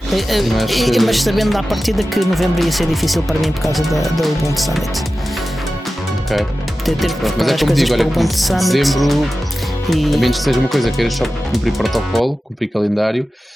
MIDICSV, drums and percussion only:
0, 0, Header, 1, 2, 480
1, 0, Start_track
1, 0, Key_signature, 3, "minor"
1, 0, Tempo, 405405
1, 230, Time_signature, 4, 2, 24, 8
1, 14445, End_track
2, 0, Start_track
2, 0, Title_t, "Drums"
2, 115, Note_on_c, 9, 38, 80
2, 229, Note_on_c, 9, 36, 113
2, 229, Note_on_c, 9, 42, 82
2, 229, Note_on_c, 9, 49, 77
2, 234, Note_off_c, 9, 38, 0
2, 347, Note_off_c, 9, 42, 0
2, 347, Note_off_c, 9, 49, 0
2, 348, Note_off_c, 9, 36, 0
2, 469, Note_on_c, 9, 42, 58
2, 587, Note_off_c, 9, 42, 0
2, 596, Note_on_c, 9, 36, 61
2, 709, Note_on_c, 9, 42, 81
2, 714, Note_off_c, 9, 36, 0
2, 827, Note_off_c, 9, 42, 0
2, 949, Note_on_c, 9, 42, 55
2, 1067, Note_off_c, 9, 42, 0
2, 1189, Note_on_c, 9, 38, 120
2, 1189, Note_on_c, 9, 39, 92
2, 1189, Note_on_c, 9, 42, 86
2, 1307, Note_off_c, 9, 38, 0
2, 1307, Note_off_c, 9, 39, 0
2, 1307, Note_off_c, 9, 42, 0
2, 1429, Note_on_c, 9, 42, 59
2, 1547, Note_off_c, 9, 42, 0
2, 1669, Note_on_c, 9, 42, 88
2, 1787, Note_off_c, 9, 42, 0
2, 1795, Note_on_c, 9, 42, 39
2, 1914, Note_off_c, 9, 42, 0
2, 2149, Note_on_c, 9, 36, 119
2, 2149, Note_on_c, 9, 42, 85
2, 2267, Note_off_c, 9, 36, 0
2, 2267, Note_off_c, 9, 42, 0
2, 2389, Note_on_c, 9, 42, 53
2, 2507, Note_off_c, 9, 42, 0
2, 2629, Note_on_c, 9, 42, 78
2, 2747, Note_off_c, 9, 42, 0
2, 2868, Note_on_c, 9, 42, 55
2, 2987, Note_off_c, 9, 42, 0
2, 3109, Note_on_c, 9, 38, 127
2, 3109, Note_on_c, 9, 39, 93
2, 3109, Note_on_c, 9, 42, 80
2, 3227, Note_off_c, 9, 38, 0
2, 3227, Note_off_c, 9, 39, 0
2, 3227, Note_off_c, 9, 42, 0
2, 3348, Note_on_c, 9, 42, 53
2, 3467, Note_off_c, 9, 42, 0
2, 3475, Note_on_c, 9, 36, 66
2, 3589, Note_on_c, 9, 42, 83
2, 3594, Note_off_c, 9, 36, 0
2, 3707, Note_off_c, 9, 42, 0
2, 3715, Note_on_c, 9, 36, 109
2, 3715, Note_on_c, 9, 42, 40
2, 3833, Note_off_c, 9, 42, 0
2, 3834, Note_off_c, 9, 36, 0
2, 4068, Note_on_c, 9, 42, 80
2, 4069, Note_on_c, 9, 36, 120
2, 4187, Note_off_c, 9, 36, 0
2, 4187, Note_off_c, 9, 42, 0
2, 4309, Note_on_c, 9, 42, 54
2, 4427, Note_off_c, 9, 42, 0
2, 4435, Note_on_c, 9, 36, 65
2, 4549, Note_on_c, 9, 42, 77
2, 4554, Note_off_c, 9, 36, 0
2, 4667, Note_off_c, 9, 42, 0
2, 4789, Note_on_c, 9, 42, 54
2, 4907, Note_off_c, 9, 42, 0
2, 5029, Note_on_c, 9, 38, 126
2, 5029, Note_on_c, 9, 39, 92
2, 5029, Note_on_c, 9, 42, 79
2, 5147, Note_off_c, 9, 38, 0
2, 5147, Note_off_c, 9, 39, 0
2, 5147, Note_off_c, 9, 42, 0
2, 5269, Note_on_c, 9, 42, 53
2, 5387, Note_off_c, 9, 42, 0
2, 5509, Note_on_c, 9, 42, 80
2, 5627, Note_off_c, 9, 42, 0
2, 5636, Note_on_c, 9, 42, 38
2, 5754, Note_off_c, 9, 42, 0
2, 5989, Note_on_c, 9, 36, 127
2, 5989, Note_on_c, 9, 42, 80
2, 6107, Note_off_c, 9, 42, 0
2, 6108, Note_off_c, 9, 36, 0
2, 6229, Note_on_c, 9, 42, 52
2, 6347, Note_off_c, 9, 42, 0
2, 6469, Note_on_c, 9, 42, 75
2, 6587, Note_off_c, 9, 42, 0
2, 6709, Note_on_c, 9, 42, 51
2, 6828, Note_off_c, 9, 42, 0
2, 6949, Note_on_c, 9, 38, 123
2, 6949, Note_on_c, 9, 39, 88
2, 6949, Note_on_c, 9, 42, 75
2, 7068, Note_off_c, 9, 38, 0
2, 7068, Note_off_c, 9, 39, 0
2, 7068, Note_off_c, 9, 42, 0
2, 7189, Note_on_c, 9, 42, 49
2, 7308, Note_off_c, 9, 42, 0
2, 7315, Note_on_c, 9, 36, 65
2, 7429, Note_on_c, 9, 42, 79
2, 7434, Note_off_c, 9, 36, 0
2, 7547, Note_off_c, 9, 42, 0
2, 7555, Note_on_c, 9, 36, 106
2, 7556, Note_on_c, 9, 42, 37
2, 7674, Note_off_c, 9, 36, 0
2, 7674, Note_off_c, 9, 42, 0
2, 7909, Note_on_c, 9, 36, 124
2, 7909, Note_on_c, 9, 42, 80
2, 7909, Note_on_c, 9, 51, 67
2, 8027, Note_off_c, 9, 36, 0
2, 8027, Note_off_c, 9, 42, 0
2, 8027, Note_off_c, 9, 51, 0
2, 8149, Note_on_c, 9, 42, 51
2, 8267, Note_off_c, 9, 42, 0
2, 8275, Note_on_c, 9, 36, 63
2, 8389, Note_on_c, 9, 42, 78
2, 8389, Note_on_c, 9, 51, 48
2, 8394, Note_off_c, 9, 36, 0
2, 8507, Note_off_c, 9, 42, 0
2, 8507, Note_off_c, 9, 51, 0
2, 8629, Note_on_c, 9, 42, 50
2, 8748, Note_off_c, 9, 42, 0
2, 8869, Note_on_c, 9, 38, 119
2, 8869, Note_on_c, 9, 39, 86
2, 8869, Note_on_c, 9, 42, 78
2, 8869, Note_on_c, 9, 51, 65
2, 8988, Note_off_c, 9, 38, 0
2, 8988, Note_off_c, 9, 39, 0
2, 8988, Note_off_c, 9, 42, 0
2, 8988, Note_off_c, 9, 51, 0
2, 9109, Note_on_c, 9, 42, 52
2, 9228, Note_off_c, 9, 42, 0
2, 9349, Note_on_c, 9, 42, 79
2, 9349, Note_on_c, 9, 51, 51
2, 9467, Note_off_c, 9, 42, 0
2, 9467, Note_off_c, 9, 51, 0
2, 9476, Note_on_c, 9, 42, 37
2, 9594, Note_off_c, 9, 42, 0
2, 9829, Note_on_c, 9, 36, 121
2, 9829, Note_on_c, 9, 42, 81
2, 9829, Note_on_c, 9, 51, 72
2, 9948, Note_off_c, 9, 36, 0
2, 9948, Note_off_c, 9, 42, 0
2, 9948, Note_off_c, 9, 51, 0
2, 10069, Note_on_c, 9, 42, 53
2, 10188, Note_off_c, 9, 42, 0
2, 10309, Note_on_c, 9, 42, 78
2, 10309, Note_on_c, 9, 51, 50
2, 10428, Note_off_c, 9, 42, 0
2, 10428, Note_off_c, 9, 51, 0
2, 10549, Note_on_c, 9, 42, 54
2, 10668, Note_off_c, 9, 42, 0
2, 10789, Note_on_c, 9, 38, 110
2, 10789, Note_on_c, 9, 39, 90
2, 10789, Note_on_c, 9, 42, 82
2, 10789, Note_on_c, 9, 51, 66
2, 10908, Note_off_c, 9, 38, 0
2, 10908, Note_off_c, 9, 39, 0
2, 10908, Note_off_c, 9, 42, 0
2, 10908, Note_off_c, 9, 51, 0
2, 11029, Note_on_c, 9, 42, 52
2, 11148, Note_off_c, 9, 42, 0
2, 11156, Note_on_c, 9, 36, 62
2, 11269, Note_on_c, 9, 42, 79
2, 11269, Note_on_c, 9, 51, 51
2, 11274, Note_off_c, 9, 36, 0
2, 11388, Note_off_c, 9, 42, 0
2, 11388, Note_off_c, 9, 51, 0
2, 11396, Note_on_c, 9, 36, 101
2, 11396, Note_on_c, 9, 42, 38
2, 11514, Note_off_c, 9, 36, 0
2, 11514, Note_off_c, 9, 42, 0
2, 11749, Note_on_c, 9, 36, 116
2, 11749, Note_on_c, 9, 42, 84
2, 11749, Note_on_c, 9, 51, 69
2, 11868, Note_off_c, 9, 36, 0
2, 11868, Note_off_c, 9, 42, 0
2, 11868, Note_off_c, 9, 51, 0
2, 11989, Note_on_c, 9, 42, 55
2, 12108, Note_off_c, 9, 42, 0
2, 12116, Note_on_c, 9, 36, 59
2, 12229, Note_on_c, 9, 42, 84
2, 12229, Note_on_c, 9, 51, 49
2, 12234, Note_off_c, 9, 36, 0
2, 12347, Note_off_c, 9, 42, 0
2, 12347, Note_off_c, 9, 51, 0
2, 12469, Note_on_c, 9, 42, 57
2, 12587, Note_off_c, 9, 42, 0
2, 12709, Note_on_c, 9, 38, 112
2, 12709, Note_on_c, 9, 39, 88
2, 12709, Note_on_c, 9, 42, 85
2, 12709, Note_on_c, 9, 51, 70
2, 12828, Note_off_c, 9, 38, 0
2, 12828, Note_off_c, 9, 39, 0
2, 12828, Note_off_c, 9, 42, 0
2, 12828, Note_off_c, 9, 51, 0
2, 12949, Note_on_c, 9, 42, 56
2, 13068, Note_off_c, 9, 42, 0
2, 13189, Note_on_c, 9, 42, 90
2, 13189, Note_on_c, 9, 51, 52
2, 13308, Note_off_c, 9, 42, 0
2, 13308, Note_off_c, 9, 51, 0
2, 13316, Note_on_c, 9, 42, 39
2, 13434, Note_off_c, 9, 42, 0
2, 13669, Note_on_c, 9, 36, 113
2, 13669, Note_on_c, 9, 42, 86
2, 13669, Note_on_c, 9, 51, 68
2, 13787, Note_off_c, 9, 42, 0
2, 13787, Note_off_c, 9, 51, 0
2, 13788, Note_off_c, 9, 36, 0
2, 13909, Note_on_c, 9, 42, 56
2, 14027, Note_off_c, 9, 42, 0
2, 14035, Note_on_c, 9, 42, 40
2, 14036, Note_on_c, 9, 36, 60
2, 14149, Note_off_c, 9, 42, 0
2, 14149, Note_on_c, 9, 42, 83
2, 14149, Note_on_c, 9, 51, 50
2, 14154, Note_off_c, 9, 36, 0
2, 14267, Note_off_c, 9, 42, 0
2, 14267, Note_off_c, 9, 51, 0
2, 14389, Note_on_c, 9, 42, 56
2, 14445, Note_off_c, 9, 42, 0
2, 14445, End_track
0, 0, End_of_file